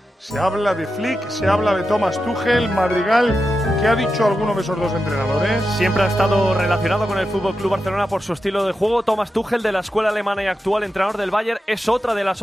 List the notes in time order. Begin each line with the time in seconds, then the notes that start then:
0.30 G#1 G#2 G#3 B3 B4 D#5 B5, triangle
0.48 B3 D#4 D#5 D#6
0.67 D#4 G#4 B4 D#5 G#5 G#6
0.85 F#4 G#4 F#5 F#6
1.05 E4 B4 D#5 E5 E6
1.23 D#4 D#5 D#6
1.42 F#1 F#2 F#3 A#4 F#5
1.61 A#3
1.78 D#4 A#4 D#5 F#5 D#6
1.98 A#4
2.16 C#4 D#4 A#4 C#5 D#5 F#5 C#6
2.34 A#3 D#4 D#5 D#6
2.53 E1 E2 E3 G#3 E4 B4 E5 E6
2.70 E4 G#4 G#5 G#6
2.89 G#4 B4 C#5 E5 G#5 C#6 C#7
3.08 B4 B5 B6
3.27 C#2 C#3 A3 A4 C#5 E5 A5 A6
3.47 E4 A4
3.64 D#2 D#3 A#3 G4 D#5 G5 G6
3.84 C#4
4.01 D#4 A#4 C#5 D#5 D#6
4.21 B3 A#4 B4 B5
4.33 B3
4.39 A#3 A#4 C#5 D#5 A#5
4.60 D#4
4.78 G#1 G#2 G#3 G#4 B4 D#5 G#5
4.86 G#3
4.93 B3
5.00 D#4
5.07 G#4
5.14 D#5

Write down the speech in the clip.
Se habla de Flick, se habla de Thomas Tuchel, Madrigal. ¿Qué ha dicho alguno de esos dos entrenadores? Siempre ha estado relacionado con el Fútbol Club Barcelona por su estilo de juego. Thomas Tuchel, de la escuela alemana y actual entrenador del Bayern, es otra de las